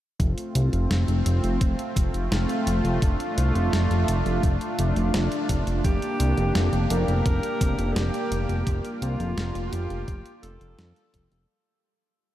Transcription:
0.19 analog synth bass F1, supersaw synth A3 C4 F4, kick, closed hi-hat
0.38 closed hi-hat
0.55 analog synth bass C2, closed hi-hat
0.73 analog synth bass F1, closed hi-hat
0.90 analog synth bass F1, snare, closed hi-hat
1.08 analog synth bass F1, closed hi-hat
1.26 analog synth bass F1, closed hi-hat
1.43 analog synth bass F1, closed hi-hat
1.61 analog synth bass F1, kick, closed hi-hat
1.79 closed hi-hat
1.96 analog synth bass F1, kick, closed hi-hat
2.14 analog synth bass F1, closed hi-hat
2.31 analog synth bass F1, snare, closed hi-hat
2.49 closed hi-hat
2.67 analog synth bass F1, closed hi-hat
2.84 analog synth bass F1, closed hi-hat
3.02 analog synth bass F1, supersaw synth D4, kick, closed hi-hat
3.20 closed hi-hat
3.37 analog synth bass C2, closed hi-hat
3.55 analog synth bass F1, closed hi-hat
3.73 analog synth bass F1, snare, closed hi-hat
3.90 analog synth bass F1, closed hi-hat
4.08 analog synth bass F1, closed hi-hat
4.26 analog synth bass F1, closed hi-hat
4.43 analog synth bass F1, kick, closed hi-hat
4.61 closed hi-hat
4.79 analog synth bass F1, closed hi-hat
4.96 analog synth bass F1, closed hi-hat
5.14 analog synth bass F1, snare, closed hi-hat
5.32 closed hi-hat
5.49 analog synth bass F1, kick, closed hi-hat
5.67 analog synth bass F1, closed hi-hat
5.84 analog synth bass F1, supersaw synth A#3 G4, alto saxophone G4, kick, closed hi-hat
6.02 closed hi-hat
6.20 analog synth bass C2, closed hi-hat
6.37 analog synth bass F1, closed hi-hat
6.55 analog synth bass F1, snare, closed hi-hat
6.72 analog synth bass F1, closed hi-hat
6.90 analog synth bass F1, alto saxophone A#4, closed hi-hat
7.08 analog synth bass F1, closed hi-hat
7.26 analog synth bass F1, kick, closed hi-hat
7.43 closed hi-hat
7.61 analog synth bass F1, kick, closed hi-hat
7.78 analog synth bass F1, closed hi-hat
7.96 analog synth bass F1, alto saxophone G4, snare, closed hi-hat
8.14 closed hi-hat
8.31 analog synth bass F1, closed hi-hat
8.49 analog synth bass F1, closed hi-hat
8.66 analog synth bass F1, supersaw synth F4, kick, closed hi-hat
8.85 closed hi-hat
9.02 analog synth bass C2, alto saxophone F4, closed hi-hat
9.20 analog synth bass F1, closed hi-hat
9.37 analog synth bass F1, snare, closed hi-hat
9.55 analog synth bass F1, closed hi-hat
9.72 analog synth bass F1, alto saxophone G4, closed hi-hat
9.90 analog synth bass F1, closed hi-hat
10.08 analog synth bass F1, kick, closed hi-hat
10.26 closed hi-hat
10.43 analog synth bass F1, alto saxophone A4, closed hi-hat
10.61 analog synth bass F1, closed hi-hat
10.78 analog synth bass F2, snare, closed hi-hat
10.96 closed hi-hat
11.14 analog synth bass F1, kick, closed hi-hat
11.31 analog synth bass F1, closed hi-hat

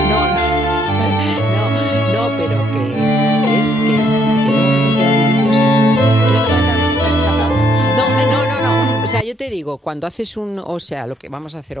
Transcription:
Already playing: cello D2, violin F4 G5
0.12 viola F4
0.37 cello D2, violin A4 F5
0.63 viola F4, violin A5
0.87 cello G2, viola D4, violin G5
1.14 viola D4
1.28 violin F5
1.37 cello A2, violin C#5 E5
1.65 viola C#4
1.91 cello A2
2.17 viola C#4
2.43 cello A2
2.69 viola C#4
2.95 cello D3, viola A3, violin D5 G5
3.21 viola A3
3.47 cello D3, violin F4 F5
3.72 viola A3
3.97 cello D3, violin A4 E5
4.24 viola A3
4.37 violin D5
4.48 cello C#3, violin C#5 E5
4.74 viola A3
4.98 cello C#3, violin A4 F5
5.23 viola A3
5.38 violin G5
5.48 cello C#3, violin C#5 A5
5.74 viola A3
5.97 cello A2, viola C4, violin C5 E5
6.21 viola C4, violin B4
6.47 cello F2, viola D4, violin A4 D5
6.72 viola D4, violin A4
6.98 cello E2, viola D4, violin B4 E5
7.25 viola D4
7.38 violin G#5
7.50 cello A2, violin C5 A5
7.78 viola C4
8.05 cello A2, viola C4
8.31 viola D4
8.57 cello A2, viola E4, violin A5
8.84 viola C4
9.09 cello A2, viola E4, violin A4 C6

